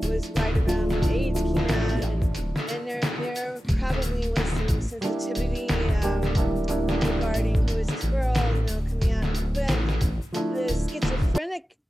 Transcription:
Already playing: F3 A3 D4 E4
0.02 D1, closed hi-hat, shaker
0.22 closed hi-hat, shaker
0.35 D1, snare, closed hi-hat, shaker
0.55 kick, shaker
0.67 F3 A3 D4 F4, closed hi-hat, shaker
0.89 snare, shaker
1.01 F3 A3 D4 E4, kick, closed hi-hat, shaker
1.22 shaker
1.34 F3 A3 D4 E4, closed hi-hat, shaker
1.53 F3 A3 D4, snare, shaker
1.57 E4
1.69 A1, snare, closed hi-hat, shaker
1.88 closed hi-hat, shaker
2.02 A1, closed hi-hat, shaker
2.22 kick, shaker
2.34 D1, closed hi-hat, shaker
2.56 snare, shaker
2.68 closed hi-hat, shaker
2.90 shaker
3.02 snare, closed hi-hat, shaker
3.23 shaker
3.36 closed hi-hat, shaker
3.56 shaker
3.68 D1, kick, closed hi-hat, shaker
3.89 snare, shaker
4.02 closed hi-hat, shaker
4.22 closed hi-hat, shaker
4.36 D1, snare, closed hi-hat, shaker
4.56 snare, shaker
4.68 A1, kick, closed hi-hat, shaker
4.89 shaker
5.01 G3 A#3 D4, closed hi-hat, shaker
5.05 E4
5.22 shaker
5.35 D1, closed hi-hat, shaker
5.55 closed hi-hat, shaker
5.68 D1, snare, closed hi-hat, shaker
5.89 kick, shaker
6.02 G3 A#3 D4 G4, closed hi-hat, shaker
6.22 snare, shaker
6.35 G3 A#3 D4 E4, kick, closed hi-hat, shaker
6.56 shaker
6.68 G3 A#3 D4 E4, closed hi-hat, shaker
6.88 G3 A#3 D4, snare, shaker
6.92 E4
7.01 D1, snare, closed hi-hat, shaker
7.21 closed hi-hat, shaker
7.34 A1, closed hi-hat, shaker
7.55 kick, shaker
7.68 D1, closed hi-hat, shaker
7.88 snare, shaker
8.01 A1, closed hi-hat, shaker
8.22 A1, shaker
8.35 snare, closed hi-hat, shaker
8.55 shaker
8.68 D1, closed hi-hat, shaker
8.88 shaker
9.01 D1, kick, closed hi-hat, shaker
9.22 snare, shaker
9.34 closed hi-hat, shaker
9.55 closed hi-hat, shaker
9.68 A1, snare, closed hi-hat, shaker
9.89 snare, shaker
10.01 A1, kick, closed hi-hat, shaker
10.22 shaker
10.32 F3 A3 D4, closed hi-hat, shaker
10.37 E4
10.55 shaker
10.68 D1, closed hi-hat, shaker
10.88 closed hi-hat, shaker
11.02 D1, snare, closed hi-hat, shaker
11.22 kick, shaker
11.34 F3 A3, closed hi-hat

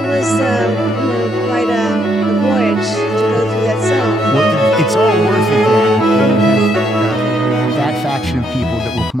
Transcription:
Already playing: A2 E5
0.04 F#4 C#5
0.22 E4 E5
0.40 C#4 C#5
0.58 F#4 B4 D5
0.77 E4 D5
0.87 D4
0.95 E4 B4 C#5
1.11 F#4 D5
1.31 F#4 B4
1.49 E4 D5
1.66 G#2 B4 E5
1.85 D4 D5
2.02 F#4 D5 E5
2.22 E4 D5
2.39 D4 B4 E5
2.58 E4 D5
2.75 A2 F#4 A4 E5
2.94 G#4 C#5
3.11 A4 C#5 E5
3.31 C#5
3.48 B4 E5
3.67 C#5
3.82 F#4 E5
3.86 A4
3.99 E4 C#5
4.19 C#5 E5
4.36 C#5 D#5
4.55 A4 C#5 E5
4.73 B4 C#5
4.91 A2 A4 C#5 A5
5.08 G#4 F#5
5.28 F#4 D#5 A5
5.45 G#4 F#5
5.64 A4 C#5 A5
5.84 F#5
6.00 G#2 E4 B4 E5
6.19 C#4
6.29 D#4
6.38 E4 E5
6.56 G#4
6.74 A2 F#4 C#5 E5
6.92 E4
7.11 B2 D#4 B4 D#5
7.50 F#5
7.69 D#5
7.79 E5
7.88 F#5
8.08 G#5
8.24 E2 B3
8.43 B3 D#4 D#5
8.61 E2 B3 E4 E5
8.80 B3 G#4 G#5
8.97 E2 B3 B4 B5

